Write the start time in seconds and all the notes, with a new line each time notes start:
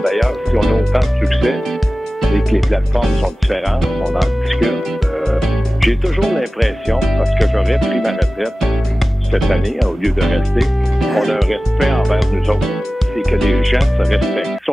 Already playing: B4
0.05 G4 A4 C#5, closed hi-hat
0.23 kick, closed hi-hat, high bongo
0.45 E1, closed hi-hat, high bongo
0.62 G1 E3 B3 D4 E4 G4 D5, closed hi-hat
0.86 closed hi-hat
1.02 B1 D5, kick, cross-stick, closed hi-hat
1.25 closed hi-hat, high bongo
1.41 E3 B3 D4 E4 G4 A4 D5, closed hi-hat, high bongo, low bongo
1.65 E3 B3 D4 G4, closed hi-hat
1.82 kick, closed hi-hat, high bongo
2.06 closed hi-hat
2.22 A1 E3 A3 C#4 G4 A4 C#5, closed hi-hat, high bongo
2.46 closed hi-hat, high bongo
2.63 G1, kick, cross-stick, closed hi-hat
2.86 A4 C#5, closed hi-hat
3.02 F#1 E3 A3 C#4 G4 A4 C#5, open hi-hat, low bongo
3.26 closed hi-hat
3.43 kick, closed hi-hat, high bongo
3.65 E1, closed hi-hat, high bongo
3.82 G1 E3 B3 D4 E4 G4 B4 D5, closed hi-hat
4.06 closed hi-hat
4.22 B1, kick, cross-stick, closed hi-hat
4.45 closed hi-hat, high bongo
4.62 E3 B3 D4 E4 G4 D5, closed hi-hat, high bongo, low bongo
4.85 E3 B3 D4 G4, closed hi-hat
5.02 C#5, kick, closed hi-hat, high bongo
5.26 A1, closed hi-hat
5.42 A1 E3 A3 C#4 G4 A4 C#5, closed hi-hat, high bongo
5.65 closed hi-hat, high bongo
5.83 F#1, kick, cross-stick, closed hi-hat
6.05 A4 C#5, cross-stick, closed hi-hat
6.22 E3 A3 C#4 G4 A4 C#5 E5, closed hi-hat, low bongo
6.46 closed hi-hat
6.62 E5, kick, closed hi-hat, high bongo
6.85 E1, closed hi-hat, high bongo
7.02 G1 G3 B3 D4 E4 G4 D5, closed hi-hat
7.26 closed hi-hat
7.41 B1, kick, cross-stick, closed hi-hat
7.65 closed hi-hat, high bongo
7.81 G3 B3 D4 E4 G4 D5, closed hi-hat, high bongo, low bongo
8.04 G3 B3 D4 G4, closed hi-hat
8.22 kick, closed hi-hat, high bongo
8.45 closed hi-hat
8.61 A1 E3 A3 C#4 G4 A4 C#5, closed hi-hat, high bongo
8.85 closed hi-hat, high bongo
9.02 G1, kick, cross-stick, closed hi-hat
9.24 A4 C#5, closed hi-hat
9.41 F#1 E3 A3 C#4 G4 A4 C#5, closed hi-hat, low bongo
9.65 closed hi-hat
9.82 kick, closed hi-hat, high bongo
10.04 E1, closed hi-hat, high bongo
10.21 G1 E3 B3 D4 E4 G4 D5, closed hi-hat
10.45 closed hi-hat
10.61 B1, kick, cross-stick, closed hi-hat
10.84 closed hi-hat, high bongo
11.01 E3 B3 D4 E4 G4 D5, closed hi-hat, high bongo, low bongo
11.24 E3 B3 D4 G4, closed hi-hat
11.42 A4, kick, closed hi-hat, high bongo
11.65 A1, closed hi-hat
11.81 A1 E3 A3 C#4 G4 A4 C#5, closed hi-hat, high bongo
12.05 closed hi-hat, high bongo
12.22 F#1, kick, cross-stick, closed hi-hat
12.45 A4 C#5, closed hi-hat
12.61 E3 A3 C#4 G4 A4 B4 C#5, closed hi-hat, low bongo
12.85 closed hi-hat
13.01 kick, closed hi-hat, high bongo
13.24 E1, closed hi-hat, high bongo
13.41 G1 G3 B3 D4 E4 G4 D5, closed hi-hat
13.65 closed hi-hat
13.81 B1 D5, kick, cross-stick, closed hi-hat
14.05 closed hi-hat, high bongo
14.21 G3 B3 D4 E4 G4 D5 E5, closed hi-hat, high bongo, low bongo
14.44 G3 B3 D4 G4, closed hi-hat